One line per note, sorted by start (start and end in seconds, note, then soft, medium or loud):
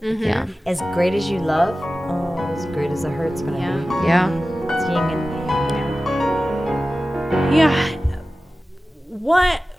0.78 2.37 F#2 soft
0.78 1.56 A#4 soft
0.78 1.56 F#5 medium
0.78 1.59 A#5 medium
0.99 1.27 F#3 soft
1.15 1.44 C#3 soft
1.32 1.61 C#4 soft
1.49 1.79 F#4 soft
1.56 1.84 D#5 medium
1.56 1.85 D#6 medium
1.67 1.97 F#3 soft
1.82 2.14 C#3 soft
1.82 2.35 C#5 soft
1.82 2.35 A#5 soft
1.82 2.38 C#6 medium
2.03 2.33 C#4 soft
2.21 2.40 F#4 soft
2.37 3.88 F#2 soft
2.37 3.63 B4 medium
2.37 3.63 G#5 soft
2.37 3.66 B5 medium
2.56 2.84 F3 soft
2.74 3.01 C#3 soft
2.90 3.18 C#4 soft
3.07 3.35 G#4 soft
3.25 3.52 F3 soft
3.42 3.69 C#3 soft
3.59 3.86 C#4 soft
3.75 3.92 G#4 soft
3.88 4.91 E2 medium
3.88 4.68 C#6 medium
3.92 4.65 C#5 medium
3.92 4.65 A#5 medium
4.08 4.36 F#3 soft
4.25 4.53 E3 soft
4.42 4.71 A#3 medium
4.62 4.90 F#4 medium
4.69 4.95 F#5 medium
4.69 4.97 F#6 loud
4.79 4.97 F#3 medium
4.95 5.50 D#2 medium
4.95 5.47 D#5 medium
4.95 5.47 B5 medium
4.95 5.51 D#6 medium
5.14 5.44 F#3 medium
5.32 5.49 B3 medium
5.32 5.49 F#4 soft
5.49 6.64 C#2 medium
5.49 6.03 B4 medium
5.49 6.02 G#5 medium
5.49 6.06 B5 loud
5.69 5.99 G#3 medium
5.89 6.19 G#2 medium
6.06 6.39 C#4 medium
6.06 6.21 C#5 medium
6.06 6.21 C#6 medium
6.20 6.64 A#4 medium
6.20 6.67 A#5 medium
6.28 6.60 F#4 medium
6.49 6.69 G#3 medium
6.66 7.30 C#2 medium
6.66 7.29 G#4 medium
6.66 7.29 F5 soft
6.66 7.32 G#5 medium
6.90 7.25 A#3 medium
7.14 7.32 D#4 medium
7.14 7.32 F4 medium
7.30 7.66 F#1 medium
7.30 7.66 C#2 medium
7.30 7.67 F#3 medium
7.30 7.67 A#3 medium
7.30 7.67 C#4 medium
7.30 7.67 F#4 medium
7.30 7.66 F#5 medium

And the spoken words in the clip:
Yeah. As great as you love, oh, as great as the hurt's going to Yeah. be. Yeah. It's yin and yang, you know? Yeah. What